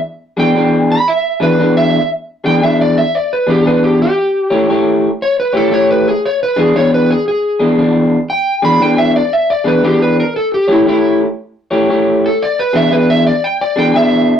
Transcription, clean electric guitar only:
X:1
M:4/4
L:1/8
Q:"Swing" 1/4=116
K:Emix
V:1 name="Clean electric guitar"
z [E,B,DG] [E,B,DG] z2 [E,B,DG] [E,B,DG] z | z [E,B,DG] [E,B,DG] z2 [E,B,DG] [E,B,DG] z | z [A,E=Gc] [A,EGc] z2 [A,EGc] [A,EGc] z | z [E,B,DG] [E,B,DG] z2 [E,B,DG] [E,B,DG] z |
z [E,B,DG] [E,B,DG] z2 [E,B,DG] [E,B,DG] z | z [A,E=Gc] [A,EGc] z2 [A,EGc] [A,EGc] z | z [E,B,DG] [E,B,DG] z2 [E,B,DG] [E,B,DG] z |]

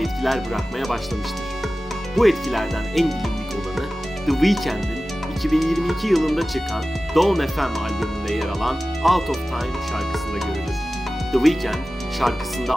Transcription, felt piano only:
X:1
M:4/4
L:1/16
Q:1/4=113
K:F#m
V:1 name="Felt piano"
F, C F, F F, A F, c F, C F, F F, A F, c | F, C F, F F, A F, c F, C F, F z A F, c | F, C F, F F, A F, c F, C A C F, A, F A | E, C E, E E, G E, c E, C E, E z G E, c |
E, C E, z E, G E, c E, C E, E z G E, c | F, B, F, D F, F F, G F, B, F, D F, F F, G |]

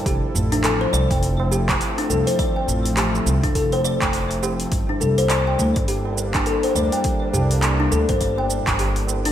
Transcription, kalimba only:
X:1
M:4/4
L:1/16
Q:"Swing 16ths" 1/4=103
K:Gdor
V:1 name="Kalimba"
G z2 D A c d g z2 G z2 D A c | d g z2 G z2 D A c d g z2 G z | z D A c d g z2 G z2 D A c d g | z2 G z2 D A c d g z2 G z2 D |]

